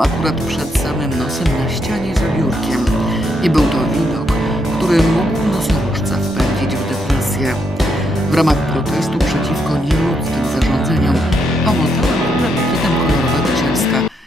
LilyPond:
<<
  \new Staff \with { instrumentName = "Clean electric guitar" } { \time 4/4 \key e \dorian \tempo 4 = 85 e,8 e8 b8 e8 gis8 b8 gis8 a,8 | a,8 d8 d'8 d8 a8 d'8 a8 d8 | g,8 g8 d'8 g8 b8 d'8 b8 g8 | d8 fis8 d'8 fis8 a8 d'8 a8 fis8 |
r4 r16 <e b e' gis'>16 r16 <e b e' gis'>16 r16 <e b e' gis'>16 r16 <e b e' gis'>16 r4 | }
  \new Staff \with { instrumentName = "Distorted electric guitar" } { \clef bass \time 4/4 \key e \dorian r1 | r1 | r1 | r1 |
<e, b, e>8 <e, b, e>8 <e, b, e>8 <e, b, e>8 <e, b, e>8 <e, b, e>8 <e, b, e>8 <a, e a>8 | }
  \new Staff \with { instrumentName = "Picked electric bass" } { \clef bass \time 4/4 \key e \dorian e,,4 e,,8 e,8 e,,8 e,,8 e,,8 a,,8 | a,,8 e,8 a,,4 a,,8 a,,8 a,,8 a,,8 | g,,4 g,,8 g,8 g,,8 g,,8 g,,4 | d,8 a,8 d,4 d,8 d,8 d,8 d,8 |
e,,8 e,,8 e,,8 e,,8 b,,8 e,,8 b,,8 a,,8 | }
  \new DrumStaff \with { instrumentName = "Drums" } \drummode { \time 4/4 <hh bd>8 hh16 hh16 <hh bd>8 hh16 hh16 <hh bd>8 hh8 <hh bd>8 hh16 hh16 | <hh bd>8 hh8 <hh bd sn>8 hh8 <hh bd>8 hh16 hh16 <hh bd sn>8 hh16 hh16 | <hh bd>8 hh16 hh16 <hh bd sn>8 hh16 hh16 <hh bd>8 hh8 <hh bd sn>8 hh16 hh16 | <hh bd>8 hh8 <hh bd sn>8 hh8 <hh bd>8 hh16 hh16 <bd tommh>8 toml16 sn16 |
<cymc bd>8 hh16 hh16 <hh bd sn>8 hh16 hh16 hh8 <hh bd>16 hh16 <hh sn>8 hh8 | }
>>